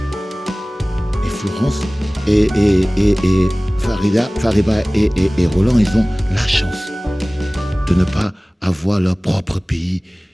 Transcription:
0.00 0.12 F#3 medium
0.00 1.15 D4 medium
0.00 1.16 D4 loud
0.00 1.15 F#4 medium
0.00 1.15 A4 medium
0.00 1.11 B4 loud
0.00 1.20 D5 loud
0.12 0.44 F#3 loud
0.12 3.06 A4 medium
0.12 ride medium
0.31 ride soft
0.46 0.78 F#4 medium
0.46 3.21 B4 medium
0.46 snare loud
0.46 ride medium
0.80 1.10 A1 medium
0.80 1.13 F#3 medium
0.80 kick loud
0.80 ride medium
0.98 kick loud
1.13 1.30 F#1 medium
1.13 1.61 A3 medium
1.13 1.62 F#4 medium
1.13 1.62 G#4 medium
1.13 3.18 C#5 loud
1.13 kick loud
1.13 ride medium
1.34 snare soft
1.47 1.79 F#3 medium
1.47 ride medium
1.65 2.12 C#2 medium
1.65 3.79 A3 loud
1.65 3.80 F#4 medium
1.65 3.80 A4 loud
1.81 snare loud
1.81 ride medium
2.01 snare soft
2.15 2.80 C#2 medium
2.15 2.56 F5 medium
2.15 snare soft
2.15 ride medium
2.33 kick loud
2.49 2.79 A3 medium
2.49 2.90 F#5 loud
2.49 ride medium
2.69 snare medium
2.82 3.81 F#1 medium
2.82 3.14 F#3 loud
2.82 5.06 F5 medium
2.82 ride medium
3.01 kick loud
3.16 3.48 C#4 medium
3.16 5.73 C#5 loud
3.16 snare loud
3.16 ride medium
3.49 4.14 F#3 medium
3.49 ride medium
3.68 kick loud
3.84 4.00 F#1 loud
3.84 4.31 A3 medium
3.84 4.31 F#4 medium
3.84 4.32 G#4 medium
3.84 6.58 B4 loud
3.84 kick loud
3.84 ride medium
4.05 snare soft
4.16 4.49 F#3 medium
4.16 7.12 A4 medium
4.16 snare medium
4.16 ride medium
4.35 4.82 C#2 medium
4.35 6.49 A3 medium
4.35 6.50 F#4 medium
4.35 6.50 A4 loud
4.35 ride soft
4.51 snare loud
4.51 ride medium
4.71 snare medium
4.85 5.49 C#2 medium
4.85 ride medium
5.03 kick medium
5.18 5.49 A3 medium
5.18 ride medium
5.52 6.50 F#1 medium
5.52 5.84 F#3 loud
5.52 ride medium
5.70 ride soft
5.85 6.18 C#4 medium
5.85 6.55 F#5 loud
5.85 snare loud
5.85 ride medium
6.19 6.53 F#3 medium
6.19 kick medium
6.19 ride medium
6.38 kick loud
6.53 6.69 F#1 loud
6.53 7.01 D4 medium
6.53 7.01 F#4 medium
6.53 7.01 A4 medium
6.53 8.22 F#5 loud
6.53 kick loud
6.53 ride medium
6.73 snare soft
6.86 7.19 F#3 medium
6.86 ride medium
7.04 7.52 C#2 medium
7.04 8.22 D4 loud
7.04 8.22 F#4 medium
7.04 8.22 B4 loud
7.20 snare loud
7.20 ride medium
7.40 snare soft
7.54 8.19 C#2 medium
7.54 8.22 D5 loud
7.54 snare soft
7.54 ride medium
7.72 kick loud
7.87 8.18 D4 medium
7.87 ride medium
8.07 snare medium

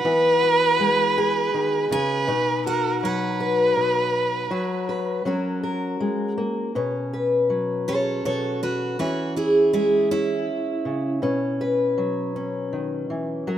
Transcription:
0.00 0.79 F#3 medium
0.00 1.17 B4 medium
0.00 1.88 B4 medium
0.00 1.92 F#5 medium
0.04 1.54 E3 medium
0.04 2.28 B3 medium
0.43 2.66 F#4 medium
0.80 2.24 G#3 medium
1.18 2.29 G#4 medium
1.54 1.91 D#3 medium
1.91 2.28 C#3 medium
1.91 2.63 B4 medium
1.91 2.67 G#5 loud
2.27 3.75 B2 medium
2.27 4.47 D#4 medium
2.66 4.51 F#4 medium
2.66 3.01 A#4 medium
2.66 3.04 F#5 medium
3.03 4.50 F#3 medium
3.03 5.23 B4 medium
3.03 5.98 F#5 medium
3.40 4.48 B4 medium
3.76 4.47 B2 medium
4.51 5.24 F#3 medium
4.51 5.22 F#4 medium
4.89 5.22 B4 medium
5.25 6.00 F#3 medium
5.25 6.71 C#4 medium
5.25 6.71 F#4 medium
5.25 5.62 A#4 medium
5.63 6.71 A#4 medium
6.00 6.37 G#3 medium
6.38 6.75 A#3 medium
6.75 8.24 B2 medium
6.75 7.88 C#4 medium
7.13 9.03 B4 medium
7.50 8.99 F#3 medium
7.88 8.99 C#4 medium
7.88 8.24 A4 medium
7.88 8.24 C#5 medium
8.25 8.95 B2 medium
8.25 8.96 F#4 medium
8.25 8.60 A4 medium
8.25 8.62 C#5 medium
8.63 8.97 F#4 medium
8.63 8.98 B4 medium
8.99 10.49 E3 medium
8.99 10.11 C#4 medium
8.99 9.34 F#4 medium
8.99 9.36 B4 medium
9.36 9.71 E4 medium
9.36 9.73 G#4 medium
9.73 11.19 G#3 medium
9.73 10.08 E4 medium
9.73 10.10 G#4 medium
10.11 11.22 C#4 medium
10.11 11.20 E4 medium
10.85 11.23 C#3 medium
11.22 13.42 B2 medium
11.22 12.35 C#4 medium
11.61 13.43 B4 medium
11.98 13.47 F#3 medium
12.36 13.58 C#4 medium
12.73 13.10 D#3 medium
13.10 13.48 E3 medium
13.47 13.58 F#3 medium
13.47 13.58 A#4 medium

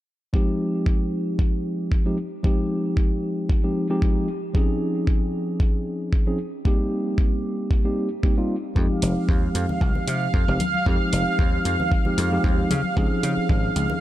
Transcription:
0.33 2.02 F3 medium
0.33 2.02 G#3 medium
0.33 2.03 C4 medium
0.33 2.03 D#4 medium
0.33 2.03 G4 medium
0.33 kick loud
0.86 kick loud
1.39 kick loud
1.92 kick loud
2.06 2.16 F3 medium
2.06 2.16 G#3 medium
2.06 2.16 C4 medium
2.06 2.17 D#4 medium
2.06 2.17 G4 medium
2.43 3.60 F3 medium
2.43 3.60 G#3 medium
2.43 3.60 C4 medium
2.43 3.61 D#4 medium
2.43 3.61 G4 medium
2.43 kick loud
2.97 kick loud
3.50 kick loud
3.63 3.87 F3 medium
3.63 3.87 G#3 medium
3.63 3.87 C4 medium
3.63 3.87 D#4 medium
3.63 3.87 G4 medium
3.90 4.27 F3 medium
3.90 4.27 G#3 medium
3.90 4.27 C4 medium
3.90 4.27 D#4 medium
3.90 4.27 G4 loud
4.02 kick loud
4.54 6.23 F3 medium
4.54 6.23 C4 medium
4.54 6.24 C#4 medium
4.54 6.24 D#4 medium
4.54 6.24 G#4 medium
4.54 kick loud
5.07 kick loud
5.60 kick loud
6.13 kick loud
6.26 6.37 F3 medium
6.26 6.37 C4 medium
6.26 6.37 C#4 medium
6.26 6.38 D#4 medium
6.26 6.38 G#4 medium
6.65 7.81 G3 medium
6.65 7.81 A#3 medium
6.65 7.82 C4 medium
6.65 7.82 D#4 medium
6.65 7.82 G4 medium
6.65 kick loud
7.18 kick loud
7.71 kick loud
7.84 8.07 G3 medium
7.84 8.08 A#3 medium
7.84 8.08 C4 medium
7.84 8.08 D#4 medium
7.84 8.08 G4 medium
8.23 8.34 G3 medium
8.23 8.34 A#3 medium
8.23 8.34 C4 medium
8.23 8.34 D#4 medium
8.23 8.34 G4 medium
8.23 kick loud
8.37 8.55 G3 medium
8.37 8.55 A#3 medium
8.37 8.55 C4 medium
8.37 8.55 D#4 medium
8.37 8.55 F4 medium
8.75 8.86 F2 medium
8.75 10.44 F3 medium
8.75 10.45 G#3 medium
8.75 10.45 C4 medium
8.75 10.45 D#4 medium
8.75 10.45 G4 medium
8.75 14.00 F5 medium
8.75 kick loud
9.02 9.12 F1 medium
9.02 open hi-hat medium
9.16 muted slap bass stroke soft
9.29 9.48 D#2 medium
9.29 kick loud
9.55 9.65 F2 medium
9.55 open hi-hat medium
9.69 low conga medium
9.81 9.91 C2 medium
9.81 kick loud
9.95 low conga medium
10.08 10.27 C3 medium
10.08 open hi-hat medium
10.34 10.44 F2 medium
10.34 kick loud
10.48 10.57 F1 medium
10.48 10.58 F3 medium
10.48 10.58 G#3 medium
10.48 10.59 C4 medium
10.48 10.59 D#4 medium
10.48 10.59 G4 medium
10.60 open hi-hat medium
10.60 high conga medium
10.60 low conga medium
10.74 high conga medium
10.86 10.96 F2 medium
10.86 12.02 F3 medium
10.86 12.02 G#3 medium
10.86 12.03 C4 medium
10.86 12.03 D#4 medium
10.86 12.03 G4 medium
10.86 kick loud
11.13 11.23 F1 medium
11.13 open hi-hat medium
11.39 11.58 D#2 medium
11.39 kick loud
11.65 11.75 F2 medium
11.65 open hi-hat medium
11.80 low conga medium
11.92 kick loud
12.05 12.29 F3 medium
12.05 12.29 G#3 medium
12.05 12.29 C4 medium
12.05 12.29 D#4 medium
12.05 12.29 G4 medium
12.05 low conga medium
12.18 12.37 F2 medium
12.18 open hi-hat medium
12.32 12.69 F3 medium
12.32 12.69 G#3 medium
12.32 12.69 C4 medium
12.32 12.69 D#4 medium
12.32 12.70 G4 loud
12.44 12.63 D#2 medium
12.44 kick loud
12.71 12.81 C#3 medium
12.71 open hi-hat medium
12.71 high conga medium
12.71 low conga medium
12.84 high conga medium
12.96 13.07 C#2 loud
12.96 14.00 F3 medium
12.96 14.00 C4 medium
12.96 14.00 C#4 medium
12.96 14.00 D#4 medium
12.96 14.00 G#4 loud
12.96 kick loud
13.23 13.33 C#3 medium
13.23 open hi-hat medium
13.37 muted slap bass stroke soft
13.49 13.69 G#1 medium
13.49 kick loud
13.76 13.86 C#2 medium
13.76 open hi-hat medium
13.90 low conga medium

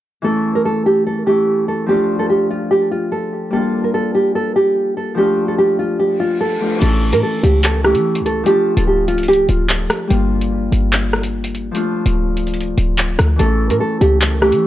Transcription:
0.22 1.25 E3 medium
0.22 1.27 A3 medium
0.22 1.27 C#4 medium
0.22 0.53 A4 medium
0.27 1.28 E4 medium
0.55 0.64 A#4 medium
0.65 0.83 A4 medium
0.86 1.03 G4 medium
1.07 1.24 A4 medium
1.26 1.94 E3 soft
1.26 1.88 A3 soft
1.26 1.96 C#4 soft
1.26 1.92 E4 medium
1.26 1.66 G4 medium
1.68 1.86 A4 medium
1.86 3.58 F3 medium
1.86 3.58 A3 medium
1.86 3.54 D4 medium
1.86 2.18 G4 medium
1.92 3.56 F4 medium
2.19 2.28 A4 medium
2.30 2.47 G4 medium
2.50 2.68 F4 medium
2.71 2.88 G4 loud
2.91 3.09 F4 medium
3.12 3.50 A4 medium
3.51 5.22 G3 medium
3.51 5.22 A#3 medium
3.51 5.18 D4 medium
3.51 3.82 A4 loud
3.56 5.20 F4 medium
3.84 3.93 A#4 medium
3.94 4.12 A4 medium
4.15 4.32 G4 medium
4.35 4.53 A4 medium
4.56 4.94 G4 medium
4.97 5.14 A4 medium
5.15 6.59 F3 medium
5.15 6.60 A3 medium
5.15 6.61 D4 medium
5.15 5.46 G4 loud
5.20 6.62 F4 medium
5.48 5.57 A4 medium
5.58 5.76 G4 medium
5.79 5.96 F4 medium
5.99 6.17 G4 medium
5.99 reverse cymbal medium
6.20 6.38 F4 medium
6.41 6.79 A4 medium
6.60 6.87 F3 soft
6.60 6.79 A3 soft
6.60 6.82 D4 soft
6.60 6.82 F4 medium
6.78 7.14 A1 loud
6.78 7.82 E3 medium
6.78 7.83 A3 medium
6.78 7.84 C#4 medium
6.78 7.11 A4 loud
6.78 closed hi-hat medium
6.78 crash medium
6.84 7.85 E4 medium
7.13 7.22 A2 loud
7.13 7.22 A#4 medium
7.13 closed hi-hat medium
7.23 7.40 A4 medium
7.43 7.96 C#2 loud
7.43 7.61 G4 medium
7.43 closed hi-hat medium
7.63 7.82 A4 medium
7.63 clap loud
7.63 closed hi-hat medium
7.83 8.51 E3 medium
7.83 8.45 A3 soft
7.83 8.53 C#4 soft
7.83 8.49 E4 medium
7.83 8.23 G4 medium
7.83 cross-stick medium
7.95 8.22 E3 loud
7.95 closed hi-hat medium
8.15 closed hi-hat medium
8.20 8.45 C#2 loud
8.26 8.43 A4 medium
8.26 closed hi-hat medium
8.43 10.16 F3 medium
8.43 10.15 A3 medium
8.43 10.11 D4 medium
8.43 8.75 G4 medium
8.43 closed hi-hat medium
8.49 10.13 F4 medium
8.77 9.20 D1 loud
8.77 8.86 A4 medium
8.77 closed hi-hat medium
8.87 9.05 G4 medium
9.08 9.25 F4 medium
9.08 closed hi-hat medium
9.18 9.47 C#1 loud
9.18 closed hi-hat medium
9.23 closed hi-hat medium
9.28 9.46 G4 loud
9.28 closed hi-hat medium
9.33 closed hi-hat medium
9.49 9.88 D1 loud
9.49 9.66 F4 medium
9.49 closed hi-hat medium
9.69 10.08 A4 medium
9.69 clap loud
9.69 closed hi-hat medium
9.90 cross-stick loud
9.90 closed hi-hat medium
10.08 10.70 G1 loud
10.08 11.80 G3 medium
10.08 11.79 A#3 medium
10.08 11.75 D4 medium
10.08 closed hi-hat medium
10.13 11.77 F4 medium
10.41 closed hi-hat medium
10.72 11.71 G1 loud
10.72 closed hi-hat medium
10.92 clap loud
10.92 closed hi-hat medium
11.13 cross-stick medium
11.23 closed hi-hat medium
11.44 closed hi-hat medium
11.55 closed hi-hat medium
11.71 13.44 F3 medium
11.71 13.37 A3 medium
11.71 13.46 D4 medium
11.71 closed hi-hat medium
11.77 13.42 F4 medium
12.06 12.75 D1 loud
12.06 closed hi-hat medium
12.37 closed hi-hat medium
12.47 closed hi-hat soft
12.54 closed hi-hat medium
12.61 closed hi-hat medium
12.78 13.17 D1 loud
12.78 closed hi-hat medium
12.98 clap loud
12.98 closed hi-hat medium
13.19 13.38 D2 loud
13.19 cross-stick loud
13.19 closed hi-hat medium
13.36 13.72 A1 loud
13.36 14.39 E3 medium
13.36 14.41 A3 medium
13.36 14.42 C#4 medium
13.36 13.68 A4 loud
13.36 closed hi-hat medium
13.41 14.43 E4 medium
13.70 13.80 A2 loud
13.70 13.79 A#4 medium
13.70 closed hi-hat medium
13.80 13.98 A4 medium
14.01 14.54 C#2 loud
14.01 14.19 G4 medium
14.01 closed hi-hat medium
14.21 14.39 A4 medium
14.21 clap loud
14.21 closed hi-hat medium
14.40 14.66 E3 medium
14.40 14.66 A3 soft
14.40 14.66 C#4 soft
14.40 14.66 E4 medium
14.40 14.66 G4 medium
14.40 cross-stick medium
14.52 14.66 E3 loud
14.52 closed hi-hat medium

